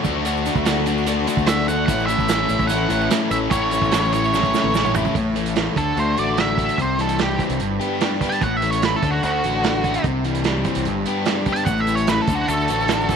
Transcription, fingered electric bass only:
0.05 0.48 D2 medium
0.55 1.25 D2 medium
1.37 1.90 D2 medium
1.88 2.14 A1 medium
2.19 2.45 A1 medium
2.49 2.58 A1 medium
2.60 2.86 A1 medium
2.90 3.07 A1 medium
3.31 3.48 A1 medium
3.51 3.77 A1 loud
3.82 4.52 A1 medium
4.64 5.07 A1 medium
5.15 5.67 A1 loud
5.76 5.94 D2 medium
5.97 6.14 D2 loud
6.18 6.70 A1 medium
6.78 7.39 C2 medium
7.50 7.59 C2 loud
7.61 7.78 G1 loud
8.42 8.94 A1 medium
9.02 9.20 D2 medium
9.23 9.41 D2 loud
9.44 9.96 A1 medium
10.04 10.65 C2 medium
10.77 10.85 C2 medium
10.86 11.04 G1 loud
11.66 12.19 A1 loud
12.27 12.46 D2 medium
12.49 12.66 D2 medium
12.70 13.16 A1 medium

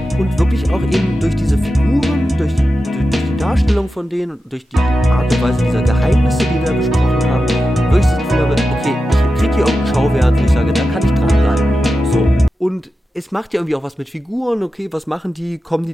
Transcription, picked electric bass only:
0.12 0.33 C2 medium
0.39 0.61 C#2 loud
0.82 0.91 C#2 medium
0.94 1.15 A#1 medium
1.21 1.65 G#1 medium
1.75 1.97 C#2 medium
2.03 2.25 E2 medium
2.31 2.52 D#2 medium
2.58 2.80 C#2 loud
3.00 3.10 C#2 medium
3.13 3.34 D#2 medium
3.40 3.62 D#2 medium
4.77 5.54 B1 loud
5.58 5.80 A#1 medium
5.86 6.07 B1 loud
6.12 6.68 C#2 medium
6.68 6.89 A#1 loud
6.95 7.72 B1 loud
7.76 8.10 A#1 medium
8.31 8.75 B1 loud
9.12 9.90 C#2 loud
9.94 10.16 B1 medium
10.21 10.43 C#2 medium
10.48 10.92 D#2 medium
11.03 11.25 C2 medium
11.30 12.08 C#2 loud
12.12 12.46 B1 medium

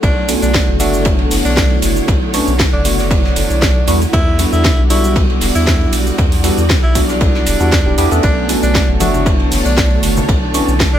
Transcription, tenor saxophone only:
0.03 0.33 D4 loud
0.42 0.71 D4 loud
0.80 1.10 D4 medium
1.45 1.83 D4 medium
2.73 2.92 D4 medium
2.99 4.04 D4 medium
4.13 4.43 E4 loud
4.53 4.82 E4 loud
4.90 5.20 E4 medium
5.55 5.93 E4 medium
6.83 7.03 E4 medium
7.09 8.14 D4 medium
8.23 8.53 D4 loud
8.63 8.92 D4 loud
9.00 9.30 D4 medium
9.65 10.04 D4 medium
10.94 10.99 D4 medium

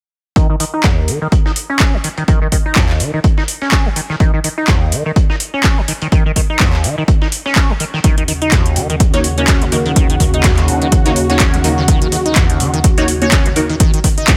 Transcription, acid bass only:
0.36 0.47 D#3 medium
0.50 0.55 D#3 medium
0.60 0.65 D#3 medium
0.74 0.85 D#4 medium
0.84 1.09 D#2 medium
1.08 1.19 D#3 medium
1.22 1.27 D#3 medium
1.46 1.51 D#4 medium
1.70 1.95 C#4 medium
1.94 1.97 D#3 medium
2.04 2.09 D#3 medium
2.18 2.23 D#3 medium
2.28 2.39 D#3 medium
2.42 2.47 D#3 medium
2.52 2.57 D#3 medium
2.66 2.78 D#4 medium
2.76 3.02 D#2 medium
3.00 3.11 D#3 medium
3.14 3.19 D#3 medium
3.38 3.43 D#4 medium
3.62 3.87 C#4 medium
3.86 3.89 D#3 medium
3.96 4.01 D#3 medium
4.10 4.15 D#3 medium
4.20 4.31 D#3 medium
4.34 4.39 D#3 medium
4.44 4.49 D#3 medium
4.58 4.70 D#4 medium
4.68 4.94 D#2 medium
4.92 5.03 D#3 medium
5.06 5.11 D#3 medium
5.30 5.35 D#4 medium
5.54 5.79 C#4 medium
5.78 5.81 D#3 medium
5.88 5.93 D#3 medium
6.02 6.07 D#3 medium
6.12 6.23 D#3 medium
6.26 6.31 D#3 medium
6.36 6.41 D#3 medium
6.50 6.62 D#4 medium
6.60 6.86 D#2 medium
6.84 6.95 D#3 medium
6.98 7.04 D#3 medium
7.22 7.27 D#4 medium
7.46 7.71 C#4 medium
7.70 7.73 D#3 medium
7.80 7.85 D#3 medium
7.94 7.99 D#3 medium
8.04 8.15 D#3 medium
8.18 8.23 D#3 medium
8.28 8.33 D#3 medium
8.42 8.54 D#4 medium
8.52 8.78 D#2 medium
8.76 8.87 D#3 medium
8.90 8.95 D#3 medium
9.14 9.19 D#4 medium
9.38 9.63 C#4 medium
9.62 9.65 D#3 medium
9.72 9.77 D#3 medium
9.86 9.91 D#3 medium
9.96 10.07 D#3 medium
10.10 10.15 D#3 medium
10.20 10.25 D#3 medium
10.34 10.46 D#4 medium
10.44 10.70 D#2 medium
10.68 10.79 D#3 medium
10.82 10.87 D#3 medium
11.06 11.11 D#4 medium
11.30 11.55 C#4 medium
11.54 11.57 D#3 medium
11.64 11.69 D#3 medium
11.78 11.83 D#3 medium
11.88 11.99 D#3 medium
12.02 12.07 D#3 medium
12.12 12.17 D#3 medium
12.26 12.37 D#4 medium
12.36 12.62 D#2 medium
12.60 12.71 D#3 medium
12.74 12.79 D#3 medium
12.98 13.03 D#4 medium
13.22 13.47 C#4 medium
13.46 13.49 D#3 medium
13.56 13.61 D#3 medium
13.70 13.75 D#3 medium
13.80 13.91 D#3 medium
13.94 13.99 D#3 medium
14.04 14.09 D#3 medium
14.18 14.30 D#4 medium
14.28 14.37 D#2 medium

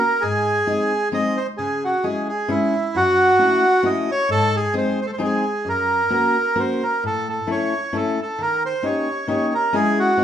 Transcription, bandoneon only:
0.00 0.23 A#4 medium
0.21 1.09 G#4 loud
1.14 1.39 D#5 medium
1.37 1.47 C5 medium
1.57 1.84 G#4 medium
1.85 2.06 F#4 medium
2.04 2.27 G#4 medium
2.29 2.51 G#4 medium
2.50 2.97 E4 medium
2.96 3.89 F#4 loud
3.86 4.11 D#5 medium
4.11 4.30 C#5 loud
4.31 4.56 A4 loud
4.56 4.75 G#4 medium
4.78 5.00 C5 medium
5.02 5.06 C5 medium
5.07 5.11 A4 medium
5.13 5.22 C5 medium
5.24 5.69 G#4 medium
5.69 6.62 A#4 medium
6.60 6.84 C5 medium
6.83 7.04 A#4 medium
7.06 7.28 A4 medium
7.30 7.50 A4 medium
7.51 7.97 C#5 medium
7.97 8.20 A4 medium
8.22 8.42 A4 medium
8.42 8.63 A#4 medium
8.66 8.86 C5 medium
8.86 9.27 C#5 medium
9.29 9.54 C#5 medium
9.54 9.75 A#4 medium
9.75 9.99 G#4 medium
9.99 10.24 F#4 medium

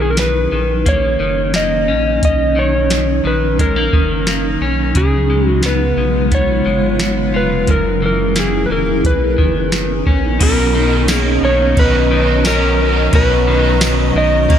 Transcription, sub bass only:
0.00 0.48 B1 medium
0.52 1.17 A#1 medium
1.20 1.90 F#1 medium
1.89 2.21 A#1 medium
2.23 3.21 B1 loud
3.24 3.89 A#1 medium
3.93 4.58 F#1 medium
4.61 4.93 B1 medium
4.95 5.94 C#2 medium
5.97 6.62 B1 medium
6.66 7.36 G#1 medium
7.34 7.66 F1 medium
7.68 8.66 F#1 loud
8.70 9.03 E1 medium
9.04 9.37 B1 loud
9.38 10.03 F#1 medium
10.06 10.39 A#1 medium
10.41 11.39 B1 loud
11.42 11.75 B1 loud
11.77 13.09 B1 loud
13.13 14.11 B1 loud
14.15 14.48 B1 loud
14.50 14.59 B1 loud

